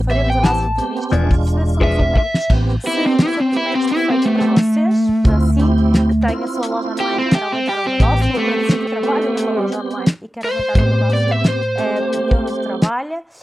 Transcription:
Already playing: fingered electric bass A1
0.09 tonewheel organ B3 C4 G4, overdriven electric guitar E5, closed hi-hat
0.30 overdriven electric guitar G5
0.43 clean electric guitar E3 C4 E4 G4, overdriven electric guitar A5, snare, closed hi-hat
0.62 closed hi-hat
0.77 tonewheel organ B3 C4 G4, closed hi-hat
0.97 closed hi-hat
1.11 fingered electric bass E1, clean electric guitar F3 B3 D4 G#4, tonewheel organ G#3 D4 F4, closed hi-hat
1.31 kick, closed hi-hat
1.47 closed hi-hat
1.80 clean electric guitar F3 B3 D4 G#4, overdriven electric guitar E5, kick
1.99 kick
2.15 overdriven electric guitar E5, kick
2.34 snare
2.50 fingered electric bass A1, tonewheel organ B3 C4 G4, kick, crash
2.69 snare
2.83 tonewheel organ B3 C4 G4, overdriven electric guitar E4, closed hi-hat
3.06 overdriven electric guitar C4
3.19 overdriven electric guitar E4, snare, closed hi-hat
3.37 overdriven electric guitar C4, closed hi-hat
3.52 tonewheel organ B3 C4 G4, closed hi-hat
3.57 overdriven electric guitar E4
3.72 overdriven electric guitar C4, closed hi-hat
3.88 overdriven electric guitar E4, closed hi-hat
4.10 overdriven electric guitar C4
4.22 overdriven electric guitar A3, closed hi-hat
4.40 snare, closed hi-hat
4.56 snare, closed hi-hat
4.91 open hi-hat
5.09 muted fingered electric bass stroke
5.24 fingered electric bass D2, tonewheel organ C4 E4 F4, kick, closed hi-hat
5.59 tonewheel organ C4 E4 G4, closed hi-hat
5.78 closed hi-hat
5.94 snare, closed hi-hat
6.12 closed hi-hat
6.28 tonewheel organ C4 E4 F4, closed hi-hat
6.47 closed hi-hat
6.63 closed hi-hat
6.97 overdriven electric guitar G4, closed hi-hat
7.18 overdriven electric guitar C4
7.31 overdriven electric guitar G4, snare, closed hi-hat
7.52 overdriven electric guitar C4
7.66 overdriven electric guitar G4, open hi-hat
7.84 overdriven electric guitar C4, closed hi-hat
7.99 fingered electric bass A1, tonewheel organ B3 C4 G4, overdriven electric guitar G4, kick, closed hi-hat
8.22 overdriven electric guitar C4
8.34 overdriven electric guitar A3, tonewheel organ B3 C4 G4, closed hi-hat
8.69 snare, closed hi-hat
8.87 closed hi-hat
9.03 tonewheel organ B3 C4 G4, closed hi-hat
9.22 closed hi-hat
9.37 closed hi-hat
9.72 closed hi-hat
9.90 closed hi-hat
10.06 snare, closed hi-hat
10.41 overdriven electric guitar C5, open hi-hat
10.59 muted fingered electric bass stroke
10.75 fingered electric bass A2, tonewheel organ B3 C4 G4, overdriven electric guitar C5, kick, closed hi-hat
11.09 tonewheel organ B3 C4 G4, closed hi-hat
11.13 overdriven electric guitar D5
11.28 overdriven electric guitar E5, closed hi-hat
11.44 overdriven electric guitar C5, snare, closed hi-hat
11.63 closed hi-hat
11.78 tonewheel organ A3 C4 G4, closed hi-hat
11.96 closed hi-hat
12.13 closed hi-hat
12.31 kick
12.47 closed hi-hat
12.82 snare, closed hi-hat

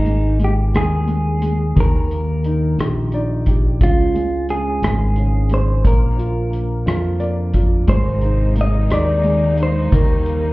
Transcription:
Already playing: fingered electric bass G#1, upright piano G#3, clean electric guitar D#4
0.05 upright piano G#3, closed hi-hat
0.39 upright piano G#3, closed hi-hat
0.44 clean electric guitar G4
0.74 fingered electric bass D#2, upright piano G#3, clean electric guitar G#4, cross-stick, closed hi-hat
1.07 upright piano G#3, closed hi-hat
1.42 upright piano G#3, closed hi-hat
1.75 fingered electric bass D#2, upright piano D#3, kick, closed hi-hat
1.80 clean electric guitar A#4
2.11 upright piano A#3, closed hi-hat
2.44 upright piano D#4, closed hi-hat
2.78 fingered electric bass A#1, upright piano G4, cross-stick, closed hi-hat
3.12 upright piano D#4 D5, closed hi-hat
3.46 upright piano G4, kick, closed hi-hat
3.81 fingered electric bass C#2, upright piano C#3, clean electric guitar F4, kick, closed hi-hat
4.14 upright piano G#3, closed hi-hat
4.49 upright piano C#3, clean electric guitar G#4, closed hi-hat
4.82 fingered electric bass G#1, upright piano G#3, cross-stick, closed hi-hat
5.16 upright piano C#3, closed hi-hat
5.50 upright piano G#3, closed hi-hat
5.54 clean electric guitar C5
5.83 fingered electric bass A#1, upright piano A#3, clean electric guitar A#4, kick, closed hi-hat
6.17 upright piano F4, closed hi-hat
6.51 upright piano A#3, closed hi-hat
6.86 fingered electric bass F2, upright piano F4, cross-stick, closed hi-hat
7.20 upright piano A#3 D5, closed hi-hat
7.54 upright piano F4, kick, closed hi-hat
7.87 fingered electric bass G#1, string section C3 D#3 G#3 A#3 D#4, upright piano G#3, clean electric guitar C5, kick, closed hi-hat
8.21 upright piano D#4, closed hi-hat
8.56 upright piano G#3, closed hi-hat
8.61 clean electric guitar D#5
8.90 fingered electric bass D#2, upright piano D#4, clean electric guitar D5, cross-stick, closed hi-hat
9.23 upright piano G#3, closed hi-hat
9.58 upright piano D#4, closed hi-hat
9.63 clean electric guitar C5
9.92 fingered electric bass D#2, upright piano D#3, string section G3, clean electric guitar A#4, kick, closed hi-hat
10.26 upright piano A#3, closed hi-hat

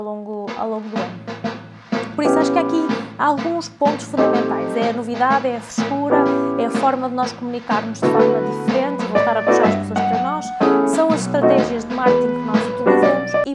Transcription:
0.47 brush sweep, kick, snare
0.95 upright bass A1, kick, snare, hi-hat pedal
1.27 snare
1.44 brush sweep, kick, snare
1.92 upright bass A1, kick, snare, hi-hat pedal
2.25 grand piano B3 C#4 E4 G4
2.40 brush sweep, kick, snare
2.88 upright bass A1, kick, snare, hi-hat pedal
3.37 brush sweep, kick, snare
3.85 upright bass A1, kick, snare, hi-hat pedal
4.17 grand piano A3 C4 D#4 G4, snare
4.34 brush sweep, kick, snare
4.81 upright bass A1, kick, snare, hi-hat pedal
5.14 snare
5.30 brush sweep, kick, snare
5.77 upright bass A1, kick, snare, hi-hat pedal
6.10 grand piano B3 C#4 E4 G4
6.25 brush sweep, kick, snare
6.74 upright bass A1, kick, snare, hi-hat pedal
7.22 brush sweep, kick, snare
7.70 upright bass A1, kick, snare, hi-hat pedal
8.02 grand piano D3 A3 B3 E4 F#4, snare
8.15 grand piano A4
8.19 upright bass D2, grand piano B4, brush sweep, kick, snare
8.67 upright bass F#2, kick, snare, hi-hat pedal
8.99 snare
9.15 upright bass A2, grand piano D5, brush sweep, kick, snare
9.47 grand piano A3 B3 E4 F#4 D5
9.63 upright bass G2, grand piano E5, kick, snare, hi-hat pedal
9.96 grand piano F#5, snare
10.13 upright bass F#2, brush sweep, kick, snare
10.45 muted upright bass stroke
10.60 upright bass E2, grand piano A3 C#4 E4 G#4, kick, snare, hi-hat pedal
10.93 muted upright bass stroke, snare
11.09 upright bass B1, brush sweep, kick, snare
11.42 grand piano A3 C4 D#4 F#4
11.58 upright bass D#2, kick, snare, hi-hat pedal
11.90 snare
12.06 upright bass E2, grand piano B4, brush sweep, kick, snare
12.54 upright bass A1, kick, snare, hi-hat pedal
12.86 grand piano G3 B3 D4 F#4
13.02 upright bass B1, grand piano D5, brush sweep, kick, snare
13.34 grand piano D5

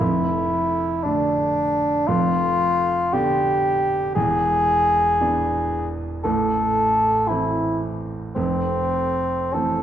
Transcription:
0.00 grand piano F1 F2, bassoon E4
1.04 grand piano D3 A3 D4, bassoon D4
2.08 grand piano F1 F2, bassoon F4
3.12 grand piano D3 B3 D4, bassoon G4
4.15 grand piano E1 E2, bassoon G#4
5.21 grand piano E3 B3 D4
6.24 grand piano A1 A2, bassoon A4
7.28 grand piano E3 A3 C4, bassoon E4
8.35 grand piano F1 F2, bassoon C4
9.54 grand piano E3 A3 C4, bassoon A4

